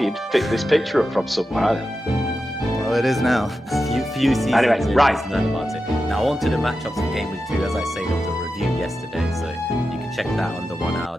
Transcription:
Already playing: G5
0.14 D5
0.29 C5
0.40 G1 G2 E3 G3 C4 E4 G4
0.73 D5
0.95 C2 C3 C4 E4 G4
1.50 A1 A2 E3 A3 C4 E4 A4 E5
1.80 G5
2.06 E1 E2 E3 A3 C4 E4 A4
2.61 A1 A2 E3 A3 C4 E4 A4 A5
2.89 G5
3.15 E1 E2 E3 A3 C4 E4 A4
3.70 D2 D3 F#3 A3 D4 F#4 A4 F#5
3.97 D5
4.25 A1 A2 F#3 A3 D4 F#4 A4
4.79 D2 D3 F#3 A3 D4 F#4 A4
5.07 E5
5.33 A1 A2 F#3 A3 D4 F#4 A4
5.62 F#5
5.87 D#2 D#3 F#3 B3 D#4 A4
6.42 D#2 D#3 F#3 B3 D#4 A4 A5
6.70 B5
6.96 D#2 D#3 F#3 B3 D#4 A4 B5
7.23 A5
7.50 D#2 D#3 F#3 B3 D#4 A4 C#6
8.04 E2 E3 A3 B3 E4 A4 B5
8.60 B1 B2 E3 A3 B3 E4 A4 A5
9.14 E2 E3 G#3 B3 E4 G#4 G#5
9.43 G#5
9.70 B1 B2 E3 G#3 B3 E4 G#4
10.00 A5
10.24 A1 A2 E3 A3 C4 G4 A4
10.80 E1 E2 E3 A3 C4 G4 A4 C6

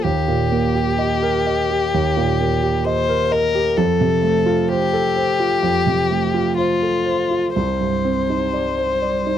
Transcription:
0.04 D#2 G4
0.28 A#2
0.52 A#3
0.75 G4
0.99 D#5
1.22 A#4
1.46 D#5
1.70 G4
1.94 D#2
2.17 A#2
2.40 A#3
2.63 G4
2.85 C5 D#5
3.09 A#4
3.31 A#4 D#5
3.55 G4
3.77 F2 A4
4.01 C3
4.23 A3
4.46 F4
4.68 G4 C5
4.93 A4
5.16 C5
5.40 F4
5.63 F2
5.86 C3
6.11 A3
6.34 F4
6.57 F4 C5
6.83 A4
7.06 C5
7.31 F4
7.56 C2 C5
7.80 G2
8.05 C4
8.30 D#4
8.53 D5
8.78 C5
9.02 D5
9.26 D#4

